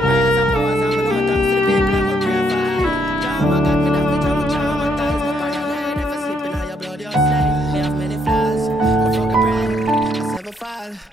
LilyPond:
<<
  \new Staff \with { instrumentName = "Viola" } { \time 3/4 \key d \major \tempo 4 = 52 bes'8 a'8 g'4 fis'8 e'8 | d'2~ d'8 r8 | r2. | }
  \new Staff \with { instrumentName = "Grand piano" } { \time 3/4 \key d \major r2. | r2. | fis''4 a''8 fis''8 b''8 a''8 | }
  \new Staff \with { instrumentName = "Grand piano" } { \time 3/4 \key d \major c,8 d'8 bes8 g,8 bes8 d'8 | <d, fis a d' e'>2. | d,8 d'8 a8 a,8 a8 d'8 | }
>>